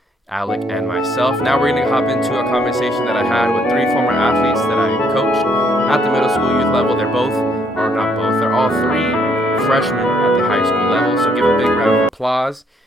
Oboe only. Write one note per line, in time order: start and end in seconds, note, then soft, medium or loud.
0.93 1.41 A4 soft
1.40 1.87 B4 soft
1.86 3.66 C#5 soft
3.65 4.08 D5 medium
4.08 4.56 E5 medium
4.54 4.99 C#5 medium
4.99 5.43 E5 medium
5.44 5.89 E5 medium
5.89 6.38 F#5 medium
6.36 6.85 E5 medium
6.83 7.54 C#5 soft
7.76 7.87 F#4 medium
7.99 8.10 E4 soft
8.22 8.60 A4 medium
8.58 8.68 G#4 soft
8.68 8.92 F#4 medium
8.91 9.15 D4 medium
9.13 9.60 E4 medium
9.59 9.83 G#4 medium
9.81 10.03 F#4 medium
10.04 10.38 B4 medium
10.39 10.49 A4 medium
10.49 10.94 G#4 medium
10.95 11.05 F#4 medium
11.18 11.28 A4 medium
11.41 11.51 B4 medium
11.63 11.73 G#4 medium
11.85 12.09 C#5 medium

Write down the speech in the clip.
Alec and myself. Now we're going to hop into a conversation that I had with three former athletes that I coached at the middle school youth level. They're both, or not both, they're all three freshmen at the high school level. So give a big round of applause